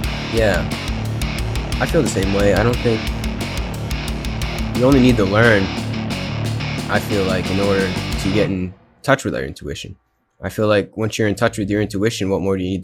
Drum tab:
CC |----------------|----------------|----------------|x---------------|
RD |x-x-x-x-x-x-x-x-|x-x-x-x-x-x-x-x-|----------------|----------------|
SD |----o-------o---|----o-------o---|o-o-o-o-oooooooo|o---------------|
BD |o-oo-o-ooooo-ooo|o-oo-o-ooooo-oo-|----------------|o---------------|